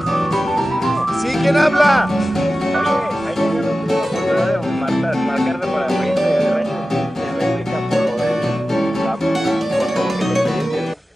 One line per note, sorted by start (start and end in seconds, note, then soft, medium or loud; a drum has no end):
0.06 0.30 A1 medium
0.06 0.24 D3 medium
0.06 0.24 F#3 medium
0.06 0.24 B3 medium
0.06 0.25 D4 medium
0.06 0.25 G4 medium
0.06 0.21 D6 medium
0.22 0.32 C#6 medium
0.31 0.55 G1 loud
0.31 0.42 D3 medium
0.31 0.42 F#3 loud
0.31 0.42 B3 loud
0.31 0.42 D4 loud
0.31 0.42 G4 loud
0.31 0.46 B5 medium
0.46 0.57 B3 medium
0.46 0.57 D4 medium
0.46 0.56 G4 medium
0.46 0.57 A5 loud
0.56 0.81 C2 medium
0.56 0.75 C3 medium
0.56 0.75 G3 medium
0.56 0.75 A#3 medium
0.56 0.75 E4 medium
0.56 0.75 G4 medium
0.56 0.71 A#5 medium
0.71 0.82 B5 medium
0.81 0.95 A#1 loud
0.81 0.92 C3 medium
0.81 0.92 G3 medium
0.81 0.92 A#3 loud
0.81 0.92 E4 loud
0.81 0.93 G4 loud
0.81 0.96 C6 medium
0.96 1.08 D6 loud
0.96 muted upright bass stroke soft
1.07 1.32 D2 medium
1.07 1.25 C3 medium
1.07 1.26 G3 medium
1.07 1.26 A#3 medium
1.07 1.26 E4 medium
1.07 1.26 G4 medium
1.07 1.31 E6 medium
1.33 1.57 E2 loud
1.33 1.43 C3 loud
1.33 1.43 G3 loud
1.33 1.43 A#3 medium
1.33 1.43 E4 loud
1.33 1.44 G4 loud
1.47 1.58 A#3 medium
1.47 1.58 E4 medium
1.47 1.58 G4 medium
1.58 1.83 D2 medium
1.58 1.76 D3 medium
1.58 1.76 F#3 medium
1.58 1.76 A3 medium
1.58 1.76 C#4 medium
1.58 1.77 F#4 medium
1.73 1.82 F#5 medium
1.73 1.84 C#6 medium
1.73 1.81 D6 medium
1.73 1.84 F#6 loud
1.82 2.08 F#2 medium
1.82 1.94 D3 loud
1.82 1.94 F#3 loud
1.82 1.94 A3 loud
1.82 1.94 C#4 medium
1.82 1.94 F#4 loud
1.82 2.07 D5 medium
1.82 2.07 F#5 medium
1.82 2.07 A5 medium
1.82 2.07 D6 medium
2.09 2.34 C#2 loud
2.09 2.27 D3 medium
2.09 2.27 F#3 medium
2.09 2.27 A3 medium
2.09 2.27 C#4 medium
2.09 2.28 F#4 medium
2.34 2.59 E2 loud
2.34 2.45 D3 loud
2.34 2.45 F#3 medium
2.34 2.45 A3 loud
2.34 2.45 C#4 loud
2.34 2.45 F#4 loud
2.49 2.60 A3 medium
2.49 2.60 C#4 medium
2.49 2.60 F#4 medium
2.60 2.84 F#2 medium
2.60 2.78 D3 medium
2.60 2.78 F#3 medium
2.60 2.78 A3 medium
2.60 2.78 C#4 medium
2.60 2.78 F#4 medium
2.74 2.85 F#5 medium
2.74 2.86 C#6 medium
2.74 2.84 D6 medium
2.74 2.85 F#6 loud
2.85 2.98 G2 loud
2.85 2.95 D3 loud
2.85 2.96 F#3 medium
2.85 2.96 A3 loud
2.85 2.96 C#4 loud
2.85 2.96 F#4 loud
2.85 3.09 D5 medium
2.85 3.09 F#5 medium
2.85 3.09 A5 medium
2.85 3.09 D6 loud
3.00 muted upright bass stroke soft
3.10 3.35 A2 medium
3.10 3.28 E3 medium
3.10 3.28 G3 medium
3.10 3.29 C#4 medium
3.10 3.29 E4 medium
3.10 3.29 A4 medium
3.36 3.60 C#2 loud
3.36 3.46 E3 loud
3.36 3.46 G3 loud
3.36 3.46 C#4 loud
3.36 3.46 E4 loud
3.36 3.46 A4 loud
3.50 3.62 C#4 medium
3.50 3.61 E4 medium
3.50 3.61 A4 medium
3.61 3.85 A1 medium
3.61 3.80 D3 medium
3.61 3.80 F#3 medium
3.61 3.80 A3 medium
3.61 3.80 C#4 medium
3.61 3.80 F#4 medium
3.86 4.11 G1 medium
3.86 3.97 D3 medium
3.86 3.98 F#3 medium
3.86 3.98 A3 loud
3.86 3.98 C#4 loud
3.86 3.98 F#4 loud
3.90 4.03 A4 medium
4.03 4.13 B4 medium
4.12 4.36 F#1 medium
4.12 4.26 D3 medium
4.12 4.26 F#3 medium
4.12 4.26 A3 medium
4.12 4.26 C#4 medium
4.12 4.25 F#4 medium
4.16 4.51 C#5 medium
4.26 4.37 A3 soft
4.26 4.37 C#4 medium
4.26 4.37 F#4 medium
4.36 4.61 B1 loud
4.36 4.47 D3 loud
4.36 4.47 F#3 medium
4.36 4.48 A3 loud
4.36 4.48 C#4 loud
4.36 4.48 F#4 medium
4.62 4.75 A1 medium
4.62 4.81 E3 medium
4.62 4.81 G3 medium
4.62 4.81 C4 medium
4.62 4.81 E4 medium
4.62 4.81 A4 medium
4.76 muted upright bass stroke soft
4.87 5.12 C2 loud
4.87 4.98 E3 medium
4.87 4.98 G3 medium
4.87 4.98 C4 medium
4.87 4.98 E4 loud
4.87 4.98 A4 loud
5.12 5.37 D2 medium
5.12 5.27 D3 medium
5.12 5.27 A3 medium
5.12 5.27 C4 medium
5.12 5.26 F#4 medium
5.12 5.24 A4 medium
5.26 5.36 C4 medium
5.26 5.36 F#4 medium
5.26 5.37 A4 medium
5.36 5.51 A2 loud
5.36 5.48 D3 medium
5.36 5.48 A3 medium
5.36 5.48 C4 loud
5.36 5.48 F#4 medium
5.36 5.49 A4 loud
5.52 muted upright bass stroke soft
5.62 5.88 G2 medium
5.62 5.81 D3 medium
5.62 5.81 F#3 medium
5.62 5.81 B3 medium
5.62 5.82 D4 medium
5.62 5.82 G4 medium
5.88 6.14 F#2 loud
5.88 5.99 D3 loud
5.88 6.00 F#3 loud
5.88 6.00 B3 loud
5.88 6.00 D4 medium
5.88 6.00 G4 loud
5.88 6.05 B4 medium
6.05 6.15 C#5 loud
6.14 6.39 E2 medium
6.14 6.29 D3 medium
6.14 6.29 F#3 medium
6.14 6.29 B3 medium
6.14 6.29 D4 medium
6.14 6.28 G4 medium
6.14 6.53 D5 loud
6.29 6.39 B3 medium
6.29 6.40 D4 medium
6.29 6.40 G4 medium
6.39 6.65 D2 loud
6.39 6.51 D3 loud
6.39 6.51 F#3 medium
6.39 6.50 B3 medium
6.39 6.51 D4 loud
6.39 6.51 G4 loud
6.64 6.90 C#2 medium
6.64 6.83 C#3 medium
6.64 6.84 E3 medium
6.64 6.83 B3 medium
6.64 6.84 C#4 medium
6.64 6.84 G4 medium
6.90 7.03 B1 loud
6.90 7.01 C#3 medium
6.90 7.01 E3 medium
6.90 7.01 B3 medium
6.90 7.01 C#4 medium
6.90 7.01 G4 medium
7.04 muted upright bass stroke soft
7.15 7.29 F#1 medium
7.15 7.29 C#3 medium
7.15 7.30 E3 medium
7.15 7.30 A#3 medium
7.15 7.29 C#4 medium
7.15 7.28 F#4 medium
7.29 7.39 A#3 medium
7.29 7.40 C#4 medium
7.29 7.40 F#4 medium
7.29 muted upright bass stroke soft
7.39 7.66 A#1 loud
7.39 7.51 C#3 medium
7.39 7.51 E3 medium
7.39 7.51 A#3 loud
7.39 7.52 C#4 loud
7.39 7.52 F#4 medium
7.65 7.91 B1 medium
7.65 7.84 B2 medium
7.65 7.85 F#3 medium
7.65 7.85 A3 medium
7.65 7.85 D4 medium
7.65 7.85 F#4 medium
7.91 8.16 D2 loud
7.91 8.02 B2 loud
7.91 8.02 F#3 loud
7.91 8.02 A3 loud
7.91 8.02 D4 loud
7.91 8.02 F#4 loud
7.91 8.06 C#5 medium
8.07 8.18 D5 medium
8.17 8.42 A1 medium
8.17 8.31 B2 medium
8.17 8.31 F#3 medium
8.17 8.31 A3 medium
8.17 8.30 D4 medium
8.17 8.29 F#4 medium
8.17 8.55 D5 medium
8.30 8.42 A3 medium
8.30 8.42 D4 medium
8.30 8.42 F#4 medium
8.42 8.67 B1 loud
8.42 8.53 B2 loud
8.42 8.53 F#3 medium
8.42 8.53 A3 loud
8.42 8.53 D4 medium
8.42 8.54 F#4 loud
8.68 8.93 C#2 medium
8.68 8.87 E3 medium
8.68 8.87 G3 medium
8.68 8.87 C#4 medium
8.68 8.87 E4 medium
8.68 8.87 A4 medium
8.93 9.18 D2 loud
8.93 9.05 E3 medium
8.93 9.05 G3 loud
8.93 9.05 C#4 loud
8.93 9.05 E4 medium
8.93 9.05 A4 loud
9.19 9.32 E2 medium
9.19 9.34 E3 medium
9.19 9.34 G3 medium
9.19 9.34 C#4 medium
9.19 9.34 E4 medium
9.19 9.33 A4 medium
9.33 9.45 C#4 medium
9.33 9.44 E4 medium
9.33 9.45 A4 medium
9.33 9.46 F#5 loud
9.33 muted upright bass stroke soft
9.44 9.69 A2 medium
9.44 9.55 E3 medium
9.44 9.55 G3 loud
9.44 9.56 C#4 loud
9.44 9.55 E4 loud
9.44 9.56 A4 loud
9.44 9.60 E5 medium
9.61 9.72 D5 loud
9.69 9.94 D2 medium
9.69 9.88 D3 medium
9.69 9.88 F#3 medium
9.69 9.88 A3 medium
9.69 9.89 C#4 medium
9.69 9.89 F#4 medium
9.69 9.80 C#5 loud
9.80 9.88 D5 loud
9.88 9.96 C#5 medium
9.95 10.20 F#2 loud
9.95 10.06 D3 loud
9.95 10.06 F#3 loud
9.95 10.06 A3 loud
9.95 10.06 C#4 loud
9.95 10.07 F#4 loud
9.95 10.10 B4 loud
10.10 10.21 D5 loud
10.20 10.45 B1 medium
10.20 10.34 B2 medium
10.20 10.34 F#3 medium
10.20 10.34 A3 medium
10.20 10.35 D#4 medium
10.20 10.33 F#4 medium
10.20 10.35 D#5 loud
10.35 10.47 A3 medium
10.35 10.47 D#4 medium
10.35 10.46 F#4 medium
10.35 10.45 C#5 loud
10.45 10.71 D#2 loud
10.45 10.57 B2 medium
10.45 10.57 F#3 loud
10.45 10.57 A3 loud
10.45 10.57 D#4 medium
10.45 10.58 F#4 loud
10.45 10.60 B4 medium
10.60 10.71 A#4 medium
10.71 10.94 E2 medium
10.71 10.90 E3 medium
10.71 10.90 B3 medium
10.71 10.91 D4 medium
10.71 10.91 G4 medium
10.71 10.85 B4 loud
10.86 10.94 D4 medium